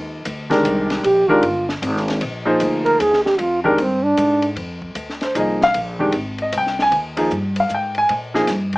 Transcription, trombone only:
1.05 G4
1.29 F4
2.85 A#4
3.00 G#4
3.25 G4
3.39 F4
3.64 G#3
3.78 C4
4.03 D4

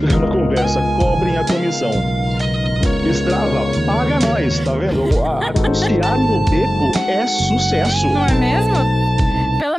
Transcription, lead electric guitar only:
0.58 G#5
1.50 F5
2.41 D#5
2.86 C#5
6.03 A5
6.95 F#5
7.86 G#5
8.31 A5

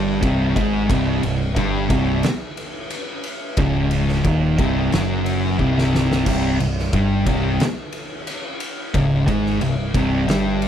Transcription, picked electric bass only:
Already playing: G1
0.22 C1
0.56 G#1
0.89 C1
1.23 C1
1.56 G1
1.90 C1
3.57 C#1
4.25 D#1
4.58 C1
4.92 F#1
5.59 C1
6.26 C1
6.59 C1
6.93 G1
7.27 C1
8.94 C#1
9.28 G#1
9.61 C1
9.95 C1
10.28 G1

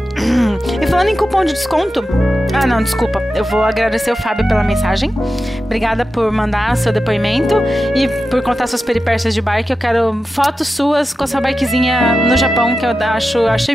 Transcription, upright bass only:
Already playing: C2
2.11 B1
4.02 muted upright bass stroke
4.38 F#1
5.91 A1
6.28 B1
6.68 A#1
8.58 muted upright bass stroke
8.94 F2
11.21 D#2
12.34 E2
13.47 A#1

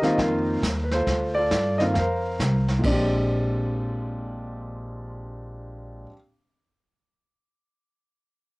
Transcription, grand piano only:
Already playing: G4 A#4 D#5
0.02 D#3 A#3 C4 F4
0.14 D#5
0.19 A#4 C5 F5
0.84 B4
0.92 F4 A4 C5
1.34 F4 A4 D5
1.78 D#3 A#3 C4 F4 D#5
1.94 F5
1.99 A#4 C5
2.79 A#2 G#3
2.85 C4 D4 D5
2.91 G4

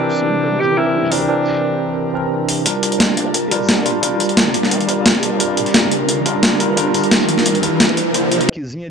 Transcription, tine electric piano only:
Already playing: E3 C4 D4 A#4
0.77 E3 C4 D4 A#4
1.11 E3 C4 D4 A#4
1.28 E3 C4 D4 A#4
2.13 E3 C4 D4 A#4
2.65 G3 D4 F4 A#4
3.51 G3 D4 F4 A#4
3.85 G3 D4 F4 A#4
4.02 G3 D4 F4 A#4
4.88 G3 D4 F4 A#4
5.39 G3 D4 F4 A#4
6.25 G3 D4 F4 A#4
6.59 G3 D4 F4 A#4
6.76 G3 D4 F4 A#4
7.62 G3 D4 F4 A#4
8.13 A#3 D4 E4 C5

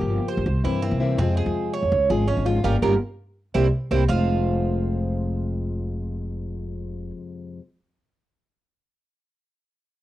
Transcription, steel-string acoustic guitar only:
Already playing: C#3 F3 A#3 F4 G4
0.47 muted steel-string acoustic guitar stroke
0.64 E3 A#3 C4 E4
0.82 E3 A#3 C4 E4
1.00 E3 A#3 C4 E4
1.19 C3 F3 G#3 C4 F4
1.92 muted steel-string acoustic guitar stroke
2.10 F3 G#3 C#4 F4
2.27 F3 G#3 C#4 F4
2.45 F3 G#3 C#4 F4
2.64 G3 A#3 C#4
2.83 G3 A#3 C#4
3.55 G3 A#3 C4
3.91 G3 A#3 C4
4.09 F2 C3 F3 G#3 C4 F4

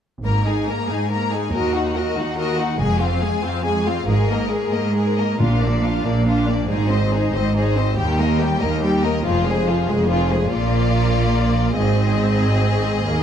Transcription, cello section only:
0.24 G#2
0.89 G#2
1.53 D#2
2.16 D#2
2.79 F2
3.43 F2
4.07 G#2
4.71 G#2
5.38 A#2
6.04 A#2
6.68 G#2
7.32 G#2
7.96 D#2
8.60 D#2
9.24 F2
9.88 F2
10.51 A#2
11.78 G#2
13.05 D#2

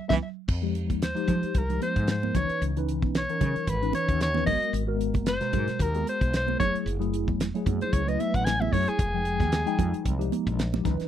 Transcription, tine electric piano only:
0.08 A#3 C4 E4
0.61 F3 G#3 D#4 G4
1.14 F3 G#3 D#4 G4
1.70 F3 G#3 D#4 G4
2.22 F3 G#3 D#4 A#4
2.34 E3 C#4 D#4 B4
2.77 E3 C#4 D#4 B4
3.29 E3 C#4 D#4 A#4
3.82 E3 C#4 D#4 B4
4.34 E3 C#4 D#4 B4
4.45 G#3 B3 F#4 A#4
4.86 G#3 B3 F#4 A#4
5.40 B2 G#3 F#4 A#4
5.93 G#3 B3 F#4 G#4
6.46 G#3 B3 F#4 A#4
6.59 F#3 A3 E4 G#4
6.99 F#3 A3 E4 G#4
7.55 F#3 A3 E4 G#4
8.06 F#3 A3 E4 B4
8.60 F#3 A3 E4 G#4
9.13 F3 G#3 D#4 G5
9.66 F3 G#3 D#4 G5
10.18 F3 G#3 D#4 G4
10.73 F3 G#3 D#4 G4
10.84 E3 C#4 D#4 B4

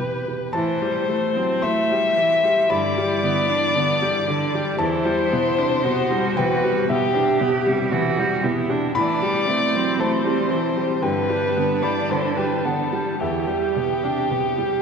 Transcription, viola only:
Already playing: G4
0.54 E3
0.82 G3
1.08 A3
1.36 C4
1.64 A3
1.91 G3
2.17 E3
2.44 G3
2.70 D3
2.98 G3
3.24 B3
3.50 D4
3.76 B3
4.02 G3
4.28 D3
4.54 G3
4.80 E3
5.05 G3
5.32 B3
5.58 D4
5.85 B3
6.11 G3
6.36 E3
6.63 G3
6.89 B3
7.15 D4
7.41 B3
7.66 G3
7.93 E3
8.19 G3
8.44 B3
8.70 D4
8.96 E3
9.24 G3
9.49 A3
9.76 C4
9.99 A3
10.25 G3
10.50 E3
10.76 G3
11.02 D3
11.29 G3
11.57 B3
11.83 G3
12.11 D3
12.38 G3
12.65 B3
12.93 G3
13.21 E3
13.48 G3
13.76 B3
14.03 D4
14.31 B3
14.58 G3

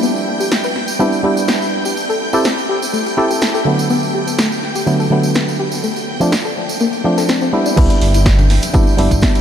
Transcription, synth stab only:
Already playing: G3 B3 D4 E4
0.99 G3 B3 D4 E4
1.23 G3 B3 D4 E4
2.33 C4 E4 G4 A4
3.17 C4 E4 G4 A4
3.65 D3 F#3 A3 B3
4.86 D3 F#3 A3 B3
5.10 D3 F#3 A3 B3
6.20 F3 A3 C4 D4
7.04 F3 A3 C4 D4
7.53 G3 B3 D4 E4
7.76 G3 B3 D4 E4
8.74 G3 B3 D4 E4
8.97 G3 B3 D4 E4

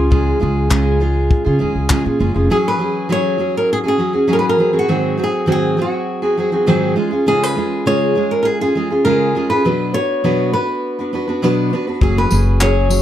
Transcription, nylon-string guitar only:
Already playing: F4
2.52 G#4
2.68 B4
3.12 C#5
3.57 A#4
3.73 G#4
3.88 G#4
4.33 A#4
4.39 B4
4.49 A#4
4.79 F#4
5.24 G#4
5.52 G#4
5.82 F#4
6.57 F4
7.28 G#4
7.43 B4
7.87 C#5
8.31 A#4
8.43 G#4 A#4
8.61 G#4
9.05 A#4
9.50 B4
9.94 C#5
10.53 B4
12.03 G#4
12.18 B4
12.62 C#5

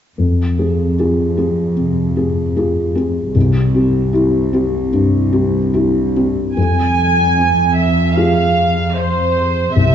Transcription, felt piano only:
0.18 F2
0.58 C4 G#4
0.99 F4 G#4
1.37 C4 G#4
1.76 C3
2.16 C4 G#4
2.56 F4 G#4
2.95 C4 G#4
3.36 C2
3.74 C4 G4
4.13 E4 G4
4.53 C4 G4
4.93 G2
5.32 C4 G4
5.74 E4 G4
6.16 C4 G4
6.57 F2
7.38 C4
8.17 F4 G#4
9.76 C2

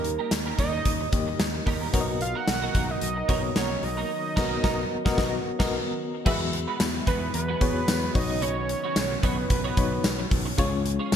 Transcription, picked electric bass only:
Already playing: D#2
0.31 D#2
0.59 D#2
0.86 D#2
1.13 D#2
1.40 D#2
1.67 D#2
1.94 B1
2.48 B1
2.75 B1
3.02 B1
3.29 B1
3.56 B1
3.83 B1
4.37 B1
4.64 B1
5.06 B1
5.18 B1
5.60 B1
6.26 E2
6.80 E2
7.07 E2
7.34 E2
7.61 E2
7.88 E2
8.15 B1
8.96 B1
9.23 B1
9.50 B1
9.77 B1
10.04 B1
10.31 B1
10.58 C#2
11.12 C#2

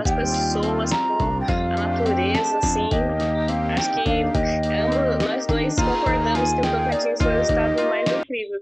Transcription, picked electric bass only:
0.05 D#2
1.20 C2
1.49 F2
2.63 F2
2.92 D#2
4.06 D#2
4.35 D#2
5.49 D#3
5.78 D#2
6.06 D#2
7.20 D#2
7.49 D#2

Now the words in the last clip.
as pessoas, com a natureza, assim. Acho que ambos, nós dois concordamos que o Tocantins foi o estado mais incrível